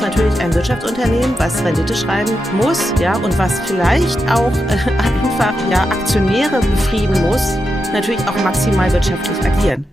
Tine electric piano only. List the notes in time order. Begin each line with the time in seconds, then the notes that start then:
Already playing: G#3 C4 D#4 G5
0.16 G#3 C4 D#4 G#4
1.04 G#3 C4 C#4 F4
1.54 G#3 C#4
1.59 F4
2.78 G#3 C#4 F4
3.83 A#3 C4 D#4 G4
4.34 A#3 C4 D#4 G4
5.03 A#3 C4 D#4 G4
5.72 G#3 C4 D#4
6.61 G#3 C4 D#4 G4
7.12 G#3 C4 D#4
7.16 G5
8.35 G#3 C4 D#4
8.39 G5
9.41 G#3 C4 D#4 G5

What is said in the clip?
natürlich ein Wirtschaftsunternehmen, was Rendite schreiben muss, ja, und was vielleicht auch äh, einfach ja Aktionäre befrieden muss, natürlich auch maximal wirtschaftlich agieren.